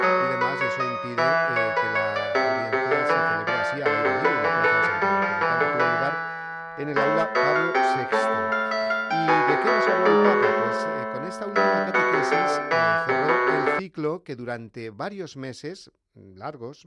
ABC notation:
X:1
M:6/8
L:1/16
Q:3/8=52
K:Em
V:1 name="Harpsichord"
^d2 B ^c d2 e2 c B c =d | [K:Am] e6 d2 c2 B2 | A6 B6 | c2 e f g2 a2 f e f g |
^g2 e2 d2 c6 | e2 ^f2 g2 e6 |]
V:2 name="Harpsichord" clef=bass
F,6 E,6 | [K:Am] C,2 C, D, E,2 F,2 D, C, D, E, | E, F, G, F, E, D, E,6 | A,,2 B,,2 C,2 A,,6 |
B,, C, B,, A,, ^G,, B,, A,,6 | G,,2 B,, C, D,2 E,2 C, B,, C, D, |]